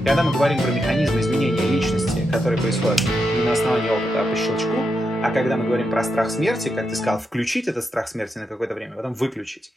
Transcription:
0.07 overdriven electric guitar A2 E3, picked electric bass C3, electric slide guitar C6, kick, closed hi-hat
0.33 overdriven electric guitar A2 E3, electric slide guitar A5, closed hi-hat
0.46 electric slide guitar G5
0.58 overdriven electric guitar A2 F#3, picked electric bass B2, electric slide guitar E5, snare, closed hi-hat
0.72 electric slide guitar E5
0.83 overdriven electric guitar A2 F#3, electric slide guitar D5, kick, closed hi-hat
1.07 overdriven electric guitar A2 E3, picked electric bass A2, electric slide guitar A4, kick, closed hi-hat
1.32 overdriven electric guitar A2 E3, closed hi-hat
1.57 picked electric bass G2, overdriven electric guitar A2 F#3, snare, closed hi-hat
1.82 overdriven electric guitar A2 F#3, kick, closed hi-hat
2.07 picked electric bass D2, overdriven electric guitar A2 E3, kick, closed hi-hat
2.33 overdriven electric guitar A2 E3, closed hi-hat
2.57 picked electric bass C2, overdriven electric guitar A2 F#3, snare
2.72 snare
2.82 overdriven electric guitar A2 F#3, snare
2.95 floor tom
3.06 picked electric bass A1, overdriven electric guitar A2 E3, electric slide guitar A4, kick, crash
3.10 overdriven electric guitar A3

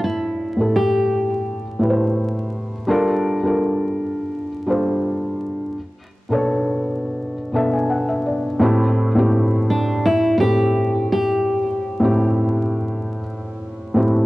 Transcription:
Already playing: felt piano A2 A3 E4 G4 A4
0.04 nylon-string guitar E4
0.57 felt piano A2 A3 E4 G4
0.61 felt piano A4
0.76 nylon-string guitar G4
1.79 felt piano A2 A3 E4 G4 B4
1.90 felt piano C5
2.87 felt piano G3 D4 F4 A4 A#4
3.43 felt piano G3 D4 F4 A4
3.47 felt piano A#4
4.66 felt piano G3 D4 F4 A4 C5
6.29 felt piano B2 B3 D4 A4 C#5
7.52 felt piano B2 B3 D4 A4 A5
7.56 felt piano E5
7.73 felt piano G#5
7.90 felt piano F#5
8.09 felt piano E5
8.26 felt piano D5
8.59 felt piano A2 A3 C4 E4 G4
9.15 felt piano A2 A3 C4 E4 G4
9.70 nylon-string guitar D4
10.06 nylon-string guitar E4
10.38 felt piano A2 A3 C4 E4, nylon-string guitar G4
10.42 felt piano A4
11.12 nylon-string guitar G4
12.00 felt piano A2 A3 C4 E4
12.04 felt piano G4
13.94 felt piano A2 A3 C4 E4
13.98 felt piano G4

